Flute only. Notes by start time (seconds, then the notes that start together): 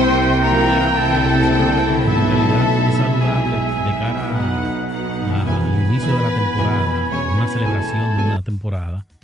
Already playing: C6
0.42 A#5
0.97 A5
2.05 A5
3.21 G#5
5.46 B5
7.13 C#6
7.40 B5
7.66 A5